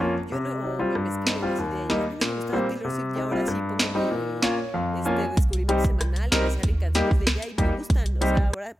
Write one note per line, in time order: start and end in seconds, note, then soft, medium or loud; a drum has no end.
0.00 0.16 F2 medium
0.00 0.13 A#3 medium
0.00 0.13 C#4 medium
0.00 0.13 F4 medium
0.32 0.79 C3 medium
0.63 0.70 C4 soft
0.63 0.70 D#4 medium
0.79 0.92 G3 medium
0.79 0.92 C4 medium
0.79 0.92 F4 medium
0.95 1.42 G2 medium
0.95 cross-stick medium
1.26 1.33 C4 soft
1.26 1.33 D#4 medium
1.26 snare loud
1.42 1.55 G3 medium
1.42 1.55 C4 medium
1.42 1.55 F4 medium
1.58 2.05 D#2 medium
1.90 2.02 G3 medium
1.90 2.02 A#3 medium
1.90 2.03 D#4 medium
1.90 snare medium
2.21 2.68 A#2 medium
2.21 cross-stick medium
2.21 snare loud
2.53 2.66 G3 medium
2.53 2.66 A#3 medium
2.53 2.66 C4 medium
2.85 3.32 C3 medium
3.16 3.22 C4 soft
3.16 3.23 D#4 medium
3.31 3.44 G3 medium
3.31 3.44 C4 medium
3.31 3.45 F4 medium
3.48 3.95 G2 medium
3.48 cross-stick medium
3.79 3.85 C4 soft
3.79 3.86 D#4 medium
3.79 snare loud
3.95 4.08 G3 medium
3.95 4.08 C4 medium
3.95 4.08 D#4 medium
4.11 4.58 A#2 medium
4.42 4.55 A#3 medium
4.42 4.55 C#4 medium
4.42 4.55 F4 medium
4.42 4.72 C#5 medium
4.42 snare loud
4.74 5.21 F2 medium
4.74 5.03 F5 medium
5.05 5.18 A#3 medium
5.05 5.18 C#4 medium
5.05 5.18 F4 medium
5.05 5.35 G#5 medium
5.37 6.28 C2 loud
5.37 kick loud
5.37 closed hi-hat medium
5.53 closed hi-hat medium
5.68 5.81 G3 medium
5.68 5.81 C4 medium
5.68 5.81 D#4 medium
5.68 5.82 G4 loud
5.68 closed hi-hat medium
5.85 kick loud
6.01 cross-stick medium
6.01 closed hi-hat medium
6.16 closed hi-hat soft
6.32 6.58 C2 medium
6.32 6.44 G3 medium
6.32 6.44 C4 medium
6.32 6.45 D#4 medium
6.32 6.45 A#4 loud
6.32 snare loud
6.32 closed hi-hat medium
6.63 7.02 D#2 loud
6.63 kick loud
6.63 closed hi-hat medium
6.95 7.08 G3 medium
6.95 7.08 A#3 medium
6.95 7.08 D#4 medium
6.95 7.08 G4 loud
6.95 snare medium
6.95 closed hi-hat medium
7.11 7.37 C#2 medium
7.11 kick medium
7.27 cross-stick medium
7.27 snare loud
7.27 closed hi-hat medium
7.42 closed hi-hat medium
7.58 7.71 D#2 medium
7.58 7.71 G3 medium
7.58 7.71 A#3 medium
7.58 7.71 D#4 medium
7.58 7.71 G4 loud
7.58 kick medium
7.58 closed hi-hat medium
7.90 8.54 C2 loud
7.90 kick loud
7.90 closed hi-hat medium
8.06 closed hi-hat medium
8.21 8.34 G3 medium
8.21 8.34 C4 medium
8.21 8.34 D#4 medium
8.21 8.34 G4 loud
8.21 closed hi-hat medium
8.37 kick loud